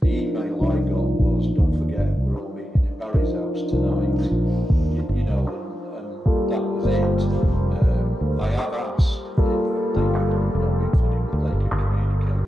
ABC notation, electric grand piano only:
X:1
M:4/4
L:1/16
Q:1/4=77
K:Cdor
V:1 name="Electric grand piano"
[F,DEB]3 [F,DEd]12- [F,DEd] | [F,DEB]3 [F,DEB]12- [F,DEB] | [G,B,FA]3 [G,B,Fc]12- [G,B,Fc] | [G,B,FA]3 [G,B,FA]12- [G,B,FA] |]